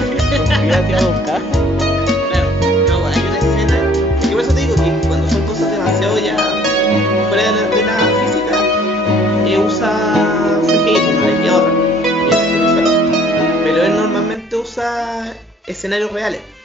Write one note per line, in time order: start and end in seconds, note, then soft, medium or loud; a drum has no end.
0.00 0.45 F#3 soft
0.00 1.50 G#3 medium
0.00 0.46 B3 soft
0.00 1.48 B3 medium
0.00 1.50 B3 medium
0.00 0.46 D#4 soft
0.00 1.49 D#4 medium
0.00 1.50 F#4 medium
0.00 1.51 A#4 medium
0.19 0.40 G#1 medium
0.19 1.23 D#5 medium
0.19 kick medium
0.19 closed hi-hat medium
0.44 1.52 G#2 medium
0.44 0.75 G#2 medium
0.44 1.52 F#3 medium
0.44 1.53 B3 medium
0.44 kick medium
0.44 closed hi-hat medium
0.48 1.53 D#4 medium
0.73 1.16 G#1 medium
0.73 closed hi-hat medium
0.99 snare loud
0.99 closed hi-hat medium
1.16 snare soft
1.27 closed hi-hat medium
1.51 2.19 F#1 medium
1.51 1.80 F#3 medium
1.51 3.67 F#3 medium
1.51 3.64 C#4 medium
1.51 1.80 C#4 medium
1.51 3.65 E4 medium
1.51 3.67 E4 medium
1.51 1.79 E4 medium
1.51 3.65 G#4 medium
1.51 3.67 A#4 medium
1.51 1.78 A#4 loud
1.51 kick loud
1.51 closed hi-hat medium
1.55 3.66 A#4 medium
1.79 2.61 C#4 soft
1.79 2.62 E4 soft
1.79 2.63 A#4 soft
1.79 2.09 D#5 loud
1.79 closed hi-hat medium
2.07 2.63 C#5 medium
2.07 snare loud
2.07 closed hi-hat medium
2.34 2.62 F#1 loud
2.34 kick medium
2.34 closed hi-hat medium
2.61 2.82 F#2 medium
2.61 3.42 F#3 medium
2.61 3.44 C#4 medium
2.61 3.42 E4 medium
2.61 3.17 A#4 loud
2.61 3.41 A#4 medium
2.61 closed hi-hat medium
2.87 3.31 F#1 medium
2.87 kick medium
2.87 closed hi-hat medium
3.14 3.71 G#4 medium
3.14 snare loud
3.14 closed hi-hat medium
3.31 snare soft
3.41 3.69 C#2 medium
3.41 3.68 C#4 soft
3.41 3.69 E4 soft
3.41 3.69 A#4 soft
3.41 closed hi-hat medium
3.67 4.34 D#2 loud
3.67 4.76 D#3 medium
3.67 5.83 D#3 medium
3.67 5.79 C#4 medium
3.67 4.76 C#4 medium
3.67 5.83 C#4 medium
3.67 5.80 E4 medium
3.67 5.26 G4 medium
3.67 5.81 G4 medium
3.67 5.83 G4 medium
3.67 kick loud
3.67 closed hi-hat medium
3.71 5.83 E4 medium
3.71 4.77 E4 medium
3.71 4.78 G4 medium
3.71 5.82 A#4 medium
3.94 closed hi-hat medium
4.11 kick medium
4.21 snare loud
4.21 closed hi-hat medium
4.49 4.71 D#2 medium
4.49 kick medium
4.49 closed hi-hat medium
4.76 4.98 D#3 loud
4.76 5.62 D#3 medium
4.76 5.58 C#4 medium
4.76 5.57 E4 medium
4.76 5.56 G4 medium
4.76 kick medium
4.76 closed hi-hat medium
5.03 5.46 D#2 medium
5.03 closed hi-hat medium
5.29 snare loud
5.29 closed hi-hat medium
5.47 snare soft
5.57 5.86 C#4 soft
5.57 5.85 E4 soft
5.57 5.84 G4 soft
5.57 open hi-hat soft
5.85 6.11 G#2 medium
5.85 6.12 F#3 medium
5.85 10.10 G#3 medium
5.85 6.11 B3 loud
5.85 6.10 D#4 loud
5.85 10.10 F#4 medium
5.85 10.11 B4 medium
6.11 6.66 F#3 soft
6.11 6.66 B3 medium
6.11 6.64 D#4 medium
6.38 6.66 D#5 loud
6.64 6.91 F#3 soft
6.64 6.92 B3 medium
6.64 6.92 D#4 soft
6.64 7.75 C#5 loud
6.90 7.98 G#2 medium
6.90 7.99 F#3 medium
6.90 8.01 B3 medium
6.94 8.01 D#4 medium
7.72 7.97 B4 medium
7.99 8.26 G#2 medium
7.99 8.27 F#3 medium
7.99 8.27 B3 loud
7.99 8.25 D#4 medium
7.99 8.54 B4 medium
8.26 9.05 F#3 soft
8.26 9.08 B3 medium
8.26 9.09 D#4 medium
8.53 9.83 D#5 medium
9.05 10.13 G#2 medium
9.05 10.14 F#3 medium
9.05 10.15 B3 medium
9.10 10.15 D#4 medium
10.13 14.35 E3 medium
10.13 10.94 E3 loud
10.13 10.97 G#3 loud
10.13 14.35 B3 medium
10.13 10.96 B3 loud
10.13 10.94 D#4 loud
10.13 14.35 G#4 medium
10.69 10.96 D#5 medium
10.94 11.21 G#3 soft
10.94 11.22 B3 soft
10.94 11.21 D#4 medium
10.94 12.06 C#5 loud
11.20 12.28 E3 medium
11.20 12.30 G#3 medium
11.20 12.31 B3 medium
11.24 12.33 D#4 medium
12.04 12.31 B4 medium
12.30 13.10 E3 loud
12.30 13.12 G#3 medium
12.30 13.11 B3 medium
12.30 12.86 E5 loud
12.85 12.97 D#5 loud
13.09 13.37 G#3 soft
13.09 13.38 B3 soft
13.09 13.37 D#4 soft
13.09 14.15 D#5 loud
13.36 14.35 E3 medium
13.36 14.35 G#3 medium
13.36 14.35 B3 medium
13.40 14.35 D#4 medium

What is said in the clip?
Doblada. Claro, no, hay una escena. Es que por eso te digo que cuando son cosas demasiado ya fuera de la, de la física, eh, usa CGI, pues no le queda otra. Y efectos visuales. Pero él normalmente usa escenarios reales.